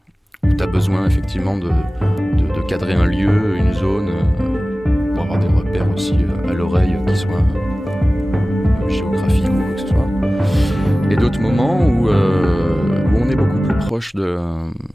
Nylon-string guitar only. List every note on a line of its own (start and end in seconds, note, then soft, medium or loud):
0.44 0.53 D4 medium
0.60 0.69 A4 medium
0.92 1.22 D4 medium
1.23 1.38 D4 medium
1.38 1.48 C4 medium
1.70 1.86 F#4 medium
2.01 2.16 A4 medium
2.18 2.48 D4 medium
2.49 2.79 C5 medium
2.81 2.96 D5 medium
2.96 3.26 D4 medium
3.28 3.58 A4 medium
3.59 3.69 A3 medium
3.76 4.06 C5 medium
4.07 4.22 A4 medium
4.39 4.53 C4 medium
4.54 4.84 A4 medium
4.85 5.16 D4 medium
5.17 5.47 D5 medium
5.49 5.58 D4 medium
5.66 5.74 A4 medium
5.97 6.27 D4 medium
6.29 6.43 D4 medium
6.44 6.53 C4 medium
6.76 6.91 F#4 medium
7.07 7.22 A4 medium
7.24 7.53 D4 medium
7.55 7.85 C5 medium
7.87 8.01 D5 medium
8.02 8.32 D4 medium
8.33 8.63 A4 medium
8.65 8.74 A3 medium
8.81 9.11 C5 medium
9.13 9.27 A4 medium
9.44 9.59 C4 medium
9.59 9.89 A4 medium
9.91 10.21 D4 medium
10.23 10.53 D5 medium
10.54 10.64 D4 medium
10.71 10.79 A4 medium
11.02 11.32 D4 medium
11.34 11.48 D4 medium
11.48 11.58 C4 medium
11.80 11.96 F#4 medium
12.12 12.27 A4 medium
12.28 12.59 D4 medium
12.60 12.90 C5 medium
12.91 13.06 D5 medium
13.07 13.37 D4 medium
13.38 13.68 A4 medium
13.70 13.79 A3 medium
13.86 13.89 C5 medium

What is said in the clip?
où tu as besoin effectivement de, de, cadrer un lieu, une zone, euh, pour avoir des repères aussi euh, à l'oreille qui soient euh, géographiques ou quoi que ce soit. Et d'autres moments où, où on est beaucoup plus proche de,